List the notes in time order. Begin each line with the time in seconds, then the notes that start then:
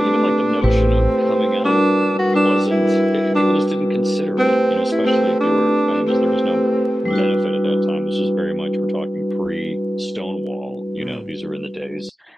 Already playing: A3 C4 D4 E4 G4 A4 B4
0.61 A1 A3 C4 E4 G4 B4
1.64 G3 D4 E4 F#4 A#4
1.73 B4
2.19 F#4
2.33 G3 D4 E4 F#4 B4
2.71 E4
3.34 G3 D4 E4 F#4 B4
4.37 A3 C4 E4 G4 B4
4.91 E4
5.04 A3 C4 E4 G4 A4
5.13 B4
5.40 D4
6.06 A3 C4 E4 G4 B4
7.06 G3 D4
7.11 E4 F#4
7.16 B4